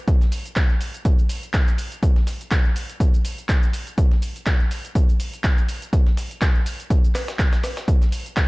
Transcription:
0.08 kick, closed hi-hat, shaker
0.21 snare, closed hi-hat, shaker
0.32 closed hi-hat, open hi-hat, shaker
0.46 closed hi-hat, shaker
0.56 kick, snare, clap, closed hi-hat, shaker
0.70 closed hi-hat
0.81 closed hi-hat, open hi-hat, shaker
0.94 closed hi-hat, shaker
1.05 kick, closed hi-hat, shaker
1.19 closed hi-hat, shaker
1.29 closed hi-hat, open hi-hat, shaker
1.43 closed hi-hat, shaker
1.54 kick, snare, clap, closed hi-hat, shaker
1.67 clap, closed hi-hat, shaker
1.78 closed hi-hat, open hi-hat, shaker
1.92 closed hi-hat, shaker
2.03 kick, closed hi-hat, shaker
2.16 snare, closed hi-hat
2.27 snare, closed hi-hat, open hi-hat, shaker
2.41 closed hi-hat, shaker
2.51 kick, snare, clap, closed hi-hat, shaker
2.65 closed hi-hat
2.76 closed hi-hat, open hi-hat, shaker
2.90 closed hi-hat, shaker
3.00 kick, closed hi-hat, shaker
3.14 closed hi-hat, shaker
3.25 closed hi-hat, open hi-hat, shaker
3.38 closed hi-hat, shaker
3.49 kick, snare, clap, closed hi-hat, shaker
3.63 closed hi-hat, shaker
3.73 closed hi-hat, open hi-hat, shaker
3.87 closed hi-hat, shaker
3.98 kick, closed hi-hat, shaker
4.11 snare, closed hi-hat
4.22 closed hi-hat, open hi-hat, shaker
4.36 closed hi-hat, shaker
4.46 kick, snare, clap, closed hi-hat, shaker
4.60 closed hi-hat
4.71 closed hi-hat, open hi-hat, shaker
4.85 closed hi-hat, shaker
4.95 kick, closed hi-hat, shaker
5.09 closed hi-hat, shaker
5.20 closed hi-hat, open hi-hat, shaker
5.34 closed hi-hat, shaker
5.44 kick, snare, clap, closed hi-hat, shaker
5.58 clap, closed hi-hat, shaker
5.68 closed hi-hat, open hi-hat, shaker
5.82 closed hi-hat, shaker
5.93 kick, closed hi-hat, shaker
6.07 snare, closed hi-hat
6.17 snare, closed hi-hat, open hi-hat, shaker
6.31 closed hi-hat, shaker
6.41 kick, snare, clap, closed hi-hat, shaker
6.55 closed hi-hat
6.66 closed hi-hat, open hi-hat, shaker
6.80 closed hi-hat, shaker
6.90 kick, closed hi-hat, shaker
7.04 closed hi-hat, shaker
7.15 cross-stick, snare, clap, closed hi-hat, open hi-hat, shaker
7.28 snare, closed hi-hat, shaker
7.39 kick, snare, clap, closed hi-hat, shaker
7.53 snare, closed hi-hat, shaker
7.63 cross-stick, snare, closed hi-hat, open hi-hat, shaker
7.77 snare, closed hi-hat, shaker
7.88 kick, closed hi-hat, shaker
8.02 snare, closed hi-hat, shaker
8.12 closed hi-hat, open hi-hat, shaker
8.26 closed hi-hat, shaker
8.37 kick, snare, clap, closed hi-hat, shaker

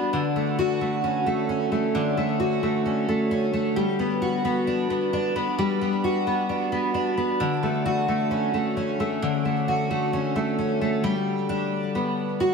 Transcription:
Already playing: G3 B3 D4 F#4
0.13 D3
0.36 A3
0.59 F#4
0.81 A3
1.04 C#4
1.26 A3
1.49 C#4
1.72 A3
1.95 D3
2.17 A3
2.40 F#4
2.63 A3
2.86 C#4
3.08 A3
3.31 C#4
3.53 A3
3.76 G3
3.99 B3
4.22 F#4
4.45 B3
4.67 D4
4.90 B3
5.13 D4
5.36 B3
5.58 G3
5.81 B3
6.04 F#4
6.27 B3
6.49 D4
6.72 B3
6.94 D4
7.17 B3
7.40 D3
7.63 A3
7.86 F#4
8.08 A3
8.31 C#4
8.54 A3
8.77 C#4
9.00 A3
9.22 D3
9.45 A3
9.68 F#4
9.91 A3
10.13 C#4
10.36 A3
10.59 C#4
10.81 A3
11.04 G3
11.49 D4
11.95 B3
12.40 F#4

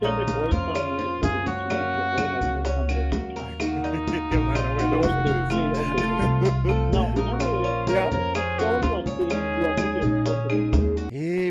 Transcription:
Already playing: A#1 F3 A#3 C#4 F4 C5
0.04 C#4 D#4, high conga
0.27 A#3 C#4 F4 C5, high bongo, high conga, maracas
0.51 F2 A#3 C#4 F4 A#4 C5, high conga, maracas
0.74 C#4, muted nylon-string guitar stroke, high bongo, high conga, claves, maracas
0.98 A#3 C#4 F4 C5, high conga
1.22 F#2 A#3 C#4 F4 G#4 C5, high bongo, low bongo, high conga, maracas
1.46 F#4 C#5, high conga, maracas
1.70 C#3 F#3 A#3 C#4 F#4, high bongo, high conga, claves, maracas
1.94 high bongo, high conga
2.18 F#3 A#3 C#4 F#4, high bongo, high conga, claves, maracas
2.41 C#2 F#3 A#3 C#4 F#4, high bongo, high conga, maracas
2.65 C#4, muted nylon-string guitar stroke, high bongo, high conga, maracas
2.89 F#3 A#3 C#4 F#4, high conga, claves, maracas
3.12 D#2 F#3 A#3 C#4 F#4, high bongo, low bongo, high conga, maracas
3.36 A#4, high bongo, high conga, maracas
3.60 D#3 A#3 D#4 F#4, high bongo, high conga, claves, maracas
3.84 D#4, high conga
4.07 D#3 A#3 D#4 F#4, high bongo, high conga, maracas
4.31 A#1 A#3 D#4 F#4 A#4, high conga, maracas
4.55 D#4 F4, muted nylon-string guitar stroke, high bongo, high conga, claves, maracas
4.79 A#3 D#4 F#4, high conga, maracas
5.02 F1 D#3 A#3 D#4 F#4, high bongo, low bongo, high conga, maracas
5.27 F5, high conga, maracas
5.50 C3 F3 A3 C4 F4, high bongo, high conga, claves, maracas
5.74 high bongo, high conga, maracas
5.98 F3 A3 C4 F4 A4, high bongo, high conga, claves, maracas
6.21 C2 F3 A3 C4 F4, high bongo, high conga, maracas
6.45 F4, muted nylon-string guitar stroke, high bongo, high conga, maracas
6.68 F3 A3 C4 F4 A4, high conga, claves
6.92 A#1 F3 A3 C4 F4, high bongo, high conga, maracas
7.16 D#4 F#4 A#4, low bongo, high conga, maracas
7.33 F#4 A#4
7.40 F3 A#3 C#4 F4 A#4 C5, high bongo, high conga, claves, maracas
7.64 C#4, high conga
7.87 A#3 C#4 F4 A#4 C5 C#5, high bongo, high conga, maracas
8.11 F2 A#3 C#4 F4 A#4 C5 C#5, high conga, maracas
8.35 C#4 G#4 C5, muted nylon-string guitar stroke, high bongo, high conga, claves, maracas
8.58 A#3 C#4 F4 F#4 A#4 C5, high conga, maracas
8.82 D#2 A#3 C#4 F4 A#4 C5, high bongo, low bongo, high conga, maracas
9.06 G#4 C#5, high conga, maracas
9.30 D#3 G#3 C#4 D#4 G#4, high bongo, high conga, claves, maracas
9.54 high bongo, high conga
9.77 G#3 C#4 D#4 G#4, high bongo, high conga, claves, maracas
10.01 A#1 G#3 C#4 D#4 G#4, high bongo, high conga, maracas
10.26 C#4, muted nylon-string guitar stroke, high bongo, high conga, maracas
10.49 G#3 C#4 D#4 G#4, high conga, claves
10.72 D#2 G#3 C#4 D#4 G#4, high bongo, low bongo, high conga, maracas
10.96 F#4, high bongo, high conga, maracas

